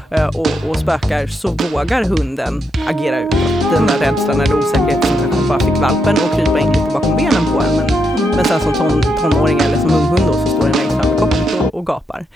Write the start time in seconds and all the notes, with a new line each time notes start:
0.17 G#1, kick, closed hi-hat
0.32 closed hi-hat
0.45 G#1, snare, clap
0.74 D#2, kick, closed hi-hat
0.89 closed hi-hat
1.03 G#1, kick, closed hi-hat
1.18 closed hi-hat
1.31 closed hi-hat
1.46 A#1, closed hi-hat
1.59 snare, clap
1.75 C2
1.88 kick, closed hi-hat
2.04 A#1, closed hi-hat
2.17 kick, closed hi-hat
2.46 A#1, closed hi-hat
2.61 closed hi-hat
2.74 D#4, kick, crash
3.31 F1 F3 G#3 C4 D#4 F4 G4, kick, crash
3.47 closed hi-hat
3.60 G#3 C4 D#4 G#4 G5, closed hi-hat
3.75 G#1, closed hi-hat
3.89 snare, clap
4.04 A#1, closed hi-hat
4.17 G#3 C4 D#4 G4, closed hi-hat
4.32 G#1, closed hi-hat
4.46 G#4, kick, closed hi-hat
4.62 closed hi-hat
4.74 G#1 G#3 C4 D#4 F4 G4, kick, closed hi-hat
4.90 closed hi-hat
5.03 A#1, snare, clap
5.18 G#3 C4 D#4 G4, closed hi-hat
5.32 C2 F4, open hi-hat
5.47 closed hi-hat
5.60 F1 G#3 C4 D#4 G4, kick, closed hi-hat
5.75 closed hi-hat
5.88 G#3 C4 D#4 G4, closed hi-hat
6.04 G#1, closed hi-hat
6.17 snare, clap
6.32 A#1, closed hi-hat
6.45 G#3 C4 D#4 G4, kick, closed hi-hat
6.61 G#1, closed hi-hat
6.74 kick, closed hi-hat
6.90 closed hi-hat
7.03 G#1 G#3 C4 D#4 G4, closed hi-hat
7.19 closed hi-hat
7.31 A#1 D#4, snare, clap
7.46 G#3 C4 D#4 G4, closed hi-hat
7.59 G#1 G#3 A#3 C4 D#4 G4 G5, open hi-hat
7.76 closed hi-hat
7.89 F4, kick, closed hi-hat
8.04 closed hi-hat
8.17 A#3 C4 D#4 G#4 G5, closed hi-hat
8.32 G1, closed hi-hat
8.45 snare, clap
8.61 G#1, closed hi-hat
8.73 A#3 C4 D#4 G4, closed hi-hat
8.89 A#1, closed hi-hat
9.03 G#4, kick, closed hi-hat
9.18 closed hi-hat
9.31 G#1 A#3 C4 D#4 F4 G4, kick, closed hi-hat
9.47 closed hi-hat
9.60 G#1, snare, clap
9.74 A#3 C4 D#4 G4, closed hi-hat
9.89 D#2 F4, open hi-hat
10.04 closed hi-hat
10.17 G#1 A#3 C4 D#4 G4, kick, closed hi-hat
10.33 closed hi-hat
10.45 A#3 C4 D#4 G4, closed hi-hat
10.61 A#1, closed hi-hat
10.74 snare, clap
10.90 C2, closed hi-hat
11.03 A#3 C4 D#4 G4, kick, closed hi-hat
11.18 A#1, closed hi-hat
11.31 A#1, kick, snare
11.47 snare
11.60 C2 A#3 C4 D#4 G4